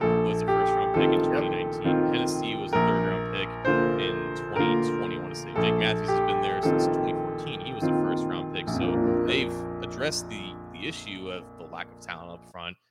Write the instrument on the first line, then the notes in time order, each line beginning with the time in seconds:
upright piano
0.01 A#1 A4
0.48 G4
0.94 D#3 C4 F4 A4
1.84 D#3 C4 F4
2.73 A#1 A#4
3.65 D3 A#3 F4 C5
4.56 D3 A#3 A#4
4.60 F4
5.56 A#1 A4
6.08 G4
6.63 D#3 C4 F4 A4
7.82 D#3 C4 F4
8.67 A#1
8.74 F2
8.81 F3
8.88 A#3
8.94 D4
9.02 F4
9.07 A#4